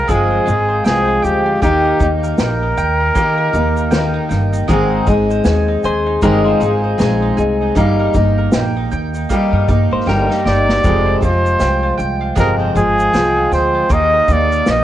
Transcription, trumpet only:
Already playing: A#4
0.10 G#4
0.86 G#4
1.24 G4
1.62 G4
2.40 A#4
10.48 D5
11.25 C5
12.40 A#4
12.78 G#4
13.54 C5
13.93 D#5
14.32 D5
14.71 D#5

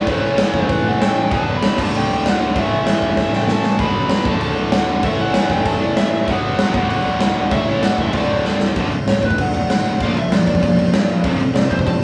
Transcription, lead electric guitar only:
0.09 C#5
0.67 B4
0.88 F#5
1.03 G5
1.34 A5
1.57 B5
1.81 A5
1.96 G5
2.28 F#5
2.60 E5
3.36 G5
3.51 A5
3.81 B5
4.04 B5
4.27 A5
4.42 A5
4.73 F#5
5.05 E5
5.21 F#5
5.52 G5
5.66 A5
5.80 D5
5.97 E5
6.31 F#5
6.89 F#5
7.52 E5
7.67 C#5
7.84 F#5
8.01 E5
8.14 D5
9.10 C#5
9.25 B4
9.41 F#5
9.55 F#5
9.71 F#5
10.02 F5
10.19 E5
10.33 D5
10.62 D5
11.55 D5
11.70 C5
11.86 A5

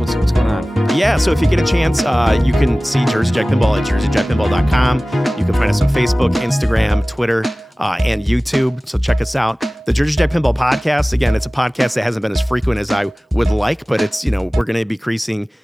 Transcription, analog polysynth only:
0.07 B3 D#4 F4 A#4
0.35 B3 D#4 F4 C#5
0.76 B3 D#4 F4 A#4
1.16 B3 D#4 F4 B4
1.57 B3 D#4 F4 A#4
2.26 B3 D#4 F4 A#4
2.53 B3 D#4 F4 G#4
2.94 B3 D#4 F4 G#4
3.34 B3 D#4 F4 G#4
3.76 B3 D#4 F4 B4
4.44 B3 D#4 F4 G#4
4.71 B3 D#4 F4 B4
5.12 B3 D#4 F4 G#4
5.53 B3 D#4 F4 B4
5.94 B3 D#4 F4 B4
6.35 B4 F5
6.50 D#5 G#5
6.63 D#5 G#5
6.77 B4 F5

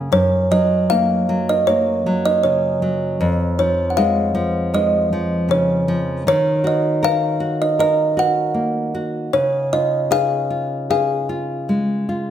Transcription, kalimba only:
0.13 C#5
0.52 D#5
0.90 F5
1.49 D#5
1.67 C#5
2.25 D#5
2.43 C#5
3.59 C#5
3.90 F#5
3.97 F5
4.74 D#5
5.51 C#5
6.28 C#5
6.67 D#5
7.04 F5
7.62 D#5
7.80 D#5
8.19 F#5
9.33 C#5
9.73 D#5
10.12 F5
10.91 F5

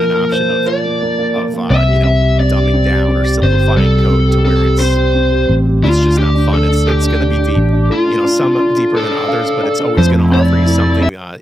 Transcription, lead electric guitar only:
Already playing: A#4
0.32 C5
0.68 D5
1.71 E5
2.04 E5
2.40 D5
3.43 C5
3.77 A4
4.45 A4
4.79 C5
5.84 F4
6.18 G4
6.53 A4
6.87 G4
7.92 F4
8.97 E4 A4
9.98 C5
10.34 D5
11.03 E5

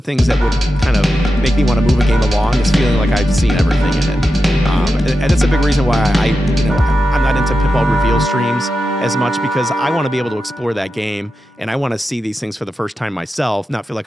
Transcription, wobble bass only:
0.19 G1
0.83 G1
1.46 G1
2.31 G1
3.17 G1
3.59 G1
4.23 G1
4.87 G1
5.72 G1
6.78 G1

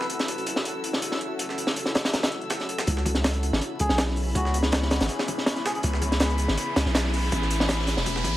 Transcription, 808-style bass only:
2.88 C#2
3.53 G#1
3.80 C#2
3.90 B1
4.35 C#2
5.01 G#1
5.84 C#2
6.49 G#1
6.76 C#2
6.86 B1
7.32 A1
7.97 E1
8.24 A1

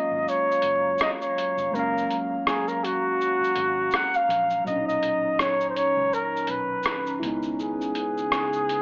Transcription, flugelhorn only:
Already playing: D#5
0.29 C#5
1.02 D#5
1.21 C#5
1.74 A#4
2.47 G#4
2.68 A#4
2.84 F#4
3.95 F#5
4.16 F5
4.67 D#5
4.87 D#5
5.40 C#5
5.69 C5
5.77 C#5
6.14 A#4
6.50 B4
7.60 G#4

